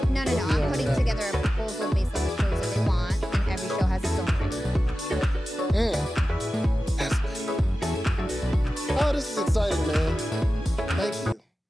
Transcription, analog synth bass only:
X:1
M:4/4
L:1/16
Q:"Swing 16ths" 1/4=127
K:Bdor
V:1 name="Analog synth bass" clef=bass
F,, z E,, F,, F,, F,, B,,, B,,,2 z2 D,, z4 | E,, z D,, E,, E,, E,, A,, A,,2 z4 E,, z2 | F,, z E,, F,, F,, F,, B,,, B,,,2 z2 D,, z4 | E,, z D,, E,, E,, E,, A,, A,,2 z2 C, z4 |
F,, z E,, F,, F,, F,, B,,, B,,,2 z2 D,, z4 | E,, z D,, E,, E,, E,, A,, A,,2 z A,,, E,, E,, z A,, A,, |]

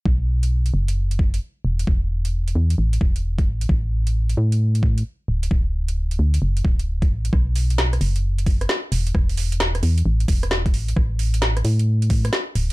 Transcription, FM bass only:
X:1
M:4/4
L:1/8
Q:"Swing 16ths" 1/4=132
K:Bm
V:1 name="FM bass" clef=bass
B,,,3 F,,,3 z E,,, | E,,,3 E,, A,,, E,,,2 A,,, | A,,,3 A,,3 z D,,, | D,,,3 D,, F,,, D,,,2 A,,, |
B,,,3 F,,,3 z E,,, | E,,,3 E,, A,,, E,,,2 A,,, | A,,,3 A,,3 z D,,, |]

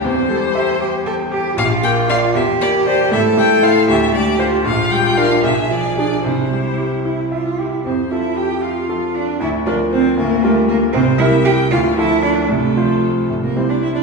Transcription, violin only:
X:1
M:6/8
L:1/16
Q:3/8=77
K:F
V:1 name="Violin"
c8- c2 z2 | f2 g2 f2 e2 d2 c2 | e2 g2 f2 e2 d2 c2 | f2 g2 f2 e2 d2 d2 |
c6 z6 | c2 e2 g2 f4 d2 | e2 d2 c2 B2 A2 B2 | c2 e2 g2 f2 e2 d2 |
A6 z B c d e d |]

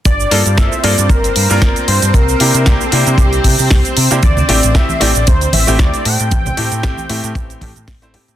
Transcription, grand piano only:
X:1
M:4/4
L:1/16
Q:"Swing 16ths" 1/4=115
K:Gdor
V:1 name="Grand piano"
z2 [B,DFA] z [B,DFA] z [B,DFA] z4 [B,DFB]4- [B,DFB] | z2 [B,DEG]2 [B,DEG] z [B,DEG]8- [B,DEG] [B,DEG] | z2 [A,CEG] z [A,CEG] z [A,CEG] z4 [A,CEG]3 z2 | z2 [A,CEG]2 [A,CEG] z [A,CEG]4 [A,CEG] z2 [A,CEc] [A,CEG]2 |]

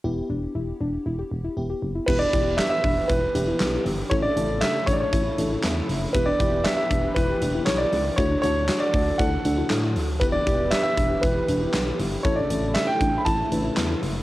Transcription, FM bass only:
X:1
M:4/4
L:1/16
Q:1/4=118
K:Edor
V:1 name="FM bass" clef=bass
E,,,2 E,,,2 E,,,2 E,,,2 E,,,2 E,,,2 E,,,2 F,,,2 | E,,,2 E,,,3 z E,,,2 E,,,2 E,,,2 B,,,2 G,,,2 | A,,,2 A,,,3 z A,,,2 A,,,2 A,,,2 E,,2 F,,,2 | E,,,2 E,,,3 z E,,,2 E,,,2 E,,,2 B,,,2 C,,2 |
D,,2 D,,3 z D,,2 D,,2 D,,2 A,,2 D,,2 | E,,,2 E,,,3 z E,,,2 E,,,2 E,,,2 B,,,2 G,,,2 | A,,,2 A,,,3 z A,,,2 A,,,2 A,,,2 E,,2 F,,,2 |]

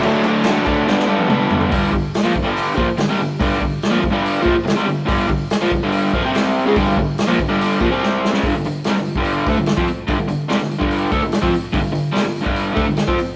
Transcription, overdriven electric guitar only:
X:1
M:4/4
L:1/16
Q:1/4=144
K:G
V:1 name="Overdriven electric guitar" clef=bass
[D,F,A,D]2 [F,A,D]2 [D,F,A,D]2 [F,A,D]2 [G,,D,G,B,D]2 [G,B,D]2 [D,G,B,D]4 | [K:C] [G,,D,G,]2 [G,,D,]2 z [_B,,F,] [G,,D,] [G,,D,G,]3 [B,,F,] z [G,,D,] [C,G,] [G,,D,]2 | [G,,D,G,]2 [G,,D,]2 z [_B,,F,] [G,,D,] [G,,D,G,]3 [B,,F,] z [G,,D,] [C,G,] [G,,D,]2 | [G,,D,G,]2 [G,,D,]2 z [_B,,F,] [G,,D,] [G,,D,G,]3 [B,,F,] [C,G,C]4 [^C,_A,] |
[G,,D,G,]2 [G,,D,]2 z [_B,,F,] [G,,D,] [G,,D,G,]3 [B,,F,] [C,G,C]4 [^C,^G,] | [G,,D,] [G,,D,] [G,,D,]2 [C,G,] [G,,D,]2 [G,,D,G,]3 [D,A,] [G,,D,]2 [F,C] z2 | [G,,D,] [G,,D,] [G,,D,]2 [C,G,] [G,,D,]2 [G,,D,G,]3 [D,A,] [G,,D,]2 [F,C] z2 | [G,,D,] [G,,D,] [G,,D,]2 [C,G,] [G,,D,]2 [G,,D,G,]3 [D,A,] [G,,D,]2 [F,C] z2 |]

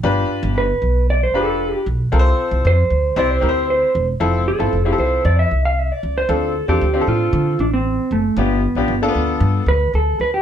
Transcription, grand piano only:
X:1
M:4/4
L:1/16
Q:1/4=115
K:F
V:1 name="Grand piano"
[DFG=B]4 z6 [DFGB]3 z3 | [CFABc]4 z4 [CEGc]2 [CEGBc]3 z3 | [CEFA]2 z [CEFA] z [CEFGA]4 z6 z | [CDFA]2 z [CDFA] z [CDFGA]4 z6 z |
[=B,DFG]2 z [B,DFG] z [_B,=B,DFA]4 z6 z |]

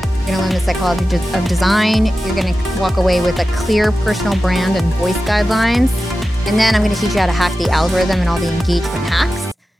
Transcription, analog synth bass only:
X:1
M:4/4
L:1/16
Q:1/4=126
K:Bb
V:1 name="Analog synth bass" clef=bass
G,,,3 G,,,3 G,,,2 G,,,3 G,,,2 G,,3 | E,,,3 E,,,3 E,,,2 E,,,3 E,,,2 E,,,3 | B,,,3 B,,,3 B,,,2 B,,,3 B,,,2 B,,,3 | B,,,3 B,,,3 B,,,2 B,,,3 B,,,2 B,,,3 |
G,,,3 G,,,3 G,,,2 G,,,3 G,,,2 G,,3 |]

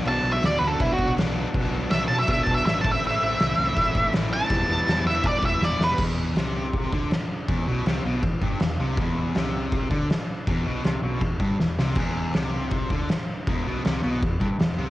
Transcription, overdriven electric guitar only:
X:1
M:4/4
L:1/8
Q:1/4=161
K:Em
V:1 name="Overdriven electric guitar" clef=bass
[B,,F,B,DF]2 [B,,F,B,DF] [B,DF]3 [F,B,DF] [B,DF] | [B,,F,B,DF]2 [B,,F,B,DF] [B,DF]3 [F,B,DF] [A,,E,A,CE] | [A,,E,A,CE]2 [A,,E,A,CE] [A,CE]3 [E,A,CE] [A,CE] | [E,G,B,E]2 [E,G,B,E] [G,B,E]3 [E,G,B,E] [G,B,E] |
E,,2 C,3 D, z2 | E,, B,, C, B,, E,, G,, E,, C, | E,,2 C,3 D, z2 | E,, B,, C, B,, E,, G,, E,, C, |
E,,2 C,3 D, z2 | E,, B,, C, B,, E,, G,, E,, C, |]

